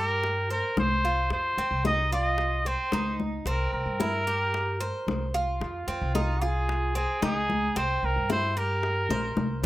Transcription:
Already playing: upright bass G2, cuban tres G4, trumpet A#4
0.24 high bongo, high conga
0.50 trumpet A#4, cuban tres C5, high bongo, high conga
0.77 upright bass C2, trumpet C5, high bongo, low bongo, high conga
1.04 cuban tres F4, high bongo
1.30 upright bass F2, trumpet C5, high bongo, high conga
1.57 upright bass F2, cuban tres C4, high bongo, high conga
1.71 upright bass C2
1.85 cuban tres D#4, trumpet D#5, high bongo, high conga
2.11 cuban tres F4, trumpet D#5, high bongo, high conga
2.38 high bongo, high conga
2.65 cuban tres C4, trumpet C5, high bongo, high conga
2.92 upright bass C#2, cuban tres D#4, high bongo, low bongo, high conga
3.20 high conga
3.45 upright bass C2, cuban tres C4, trumpet A#4, high bongo, high conga
3.73 upright bass C2, trumpet A#4, high conga
3.86 upright bass G2
4.00 cuban tres E4, high bongo, high conga
4.27 cuban tres G4, high bongo, high conga
4.54 high bongo, high conga
4.80 cuban tres C5, high bongo, high conga
5.07 upright bass C2, high bongo, low bongo, high conga
5.34 cuban tres F4, high bongo, high conga
5.61 upright bass F2, trumpet F4, high bongo, high conga
5.87 upright bass F2, cuban tres C4, high bongo, high conga
6.02 upright bass C2
6.15 cuban tres D#4, high bongo, high conga
6.42 cuban tres F4, trumpet G#4, high bongo, high conga
6.69 high bongo, high conga
6.95 cuban tres C4, trumpet G#4, high bongo, high conga
7.22 upright bass C#2, cuban tres D#4, trumpet G#4, high bongo, low bongo, high conga
7.50 high conga
7.76 upright bass C2, cuban tres C4, trumpet C5, high bongo, high conga
8.03 upright bass C2, trumpet A#4, high conga
8.16 upright bass G2
8.30 cuban tres E4, trumpet C5, high bongo, high conga
8.57 cuban tres G4, trumpet A#4, high bongo, high conga
8.83 high bongo, high conga
9.09 upright bass A#1, cuban tres C5, high bongo, high conga
9.37 upright bass C2, low bongo, high conga

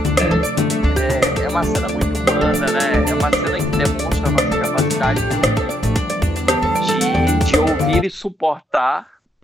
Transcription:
Already playing: upright bass D2, analog synth pad C3 F3 A3 D4
0.05 oud D4, open hi-hat, low conga, cabasa
0.17 oud D5, cross-stick, open hi-hat, cabasa
0.31 upright bass D2, oud A4
0.43 oud D5, cabasa
0.57 oud A3, open hi-hat, low conga, cabasa
0.70 oud A3, open hi-hat, cabasa
0.83 upright bass D2, oud D4
0.96 oud G4, kick, cabasa
1.09 oud D4, open hi-hat, frame drum, cabasa
1.22 upright bass D2, oud D5, cross-stick, open hi-hat, cabasa
1.36 oud A4, kick, open hi-hat
1.49 oud D5, cabasa
1.62 upright bass D2, oud A3, cabasa
1.75 oud D4, kick, open hi-hat, cabasa
1.89 oud D5, open hi-hat
2.01 upright bass D2, oud D4, kick, cabasa
2.15 oud D4, open hi-hat, cabasa
2.27 oud G4, cross-stick, open hi-hat, cabasa
2.41 upright bass D2, oud A4
2.54 oud D5, cabasa
2.67 oud A4, open hi-hat, cabasa
2.80 oud A3, open hi-hat, cabasa
2.94 upright bass D2, oud D5
3.07 oud D4, cabasa
3.20 oud D4, kick, open hi-hat, cabasa
3.32 upright bass D2, oud D5, cross-stick, open hi-hat, cabasa
3.47 oud A4, kick, open hi-hat
3.59 oud D5, low conga, cabasa
3.73 upright bass D2, oud A4, low conga, cabasa
3.85 oud A3, kick, open hi-hat, cabasa
3.99 oud D5, open hi-hat
4.12 upright bass D2, oud D4, kick, cabasa
4.25 oud D4, open hi-hat, low conga, cabasa
4.38 oud D5, cross-stick, open hi-hat, cabasa
4.51 upright bass D2, oud A4, open hi-hat
4.64 oud D5, cabasa
4.78 oud A3, open hi-hat, low conga, cabasa
4.90 oud A3, open hi-hat, cabasa
5.03 upright bass A1, oud D4
5.16 oud G4, kick, cabasa
5.30 oud D4, open hi-hat, frame drum, cabasa
5.43 upright bass A1, oud D5, cross-stick, open hi-hat, cabasa
5.57 oud A4, kick, open hi-hat
5.69 oud D5, cabasa
5.83 upright bass A1, oud A3, open hi-hat, cabasa
5.96 analog synth pad D3 E3 G3 B3, oud D4, kick, open hi-hat, cabasa
6.10 oud D5, open hi-hat
6.22 upright bass E2, oud D4, kick, cabasa
6.36 oud D4, open hi-hat, cabasa
6.47 oud G4, ney A5, cross-stick, open hi-hat, cabasa
6.62 upright bass E2, oud A4
6.75 oud D5, cabasa
6.88 oud A4, open hi-hat, cabasa
7.00 oud A3, ney G5, open hi-hat, cabasa
7.15 upright bass E2, oud D5
7.27 oud D4, cabasa
7.41 oud D4, kick, open hi-hat, cabasa
7.53 upright bass E2, oud D5, cross-stick, open hi-hat, cabasa
7.67 oud A4, kick, open hi-hat
7.79 oud D5, ney F5, low conga, cabasa
7.93 upright bass E2, oud A4, low conga, cabasa

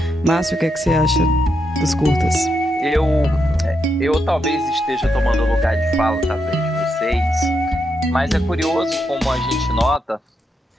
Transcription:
Already playing: upright bass E2, synth arpeggio sound G#4
0.27 synth arpeggio sound E4, flute D#5
0.86 upright bass B1, flute A#5
1.16 synth arpeggio sound D#4
1.46 upright bass E2, flute G#5
1.76 synth arpeggio sound C#4
2.05 upright bass E2, synth arpeggio sound F#4, flute F#5
2.35 synth arpeggio sound E4
2.94 upright bass C#2, flute E5
3.24 synth arpeggio sound D#3
3.54 upright bass E2
3.84 synth arpeggio sound C#4
4.13 upright bass E2, synth arpeggio sound G#4
4.44 synth arpeggio sound E4, flute G#5
5.03 upright bass G#1, flute C#5
5.34 synth arpeggio sound D#4
5.62 upright bass E2, flute D#5
5.93 synth arpeggio sound C#4
6.23 upright bass E2, synth arpeggio sound F#4, flute E5
6.53 synth arpeggio sound D#3
7.12 upright bass D#2, flute F#5
7.42 synth arpeggio sound C#4
7.72 upright bass E2
8.02 synth arpeggio sound B3
8.31 upright bass E2, synth arpeggio sound G#4, kick, closed hi-hat
8.62 synth arpeggio sound E4, flute E5, closed hi-hat
8.92 closed hi-hat
9.21 upright bass B1, flute B5, snare, closed hi-hat
9.51 synth arpeggio sound D#4, closed hi-hat
9.81 upright bass E2, flute A#5, kick, closed hi-hat

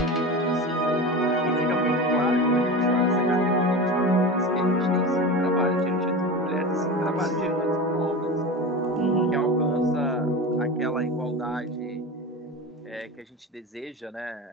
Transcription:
Already playing: ambient pad D#5
0.00 ambient pad D#3 B3 F#4
0.08 closed hi-hat
0.16 closed hi-hat
1.95 ambient pad F#3 G#4
3.90 ambient pad C#4 A#4 C#5
5.85 ambient pad E3 D#4 G#4 B4
7.80 ambient pad D#3 B3 F#4 B4

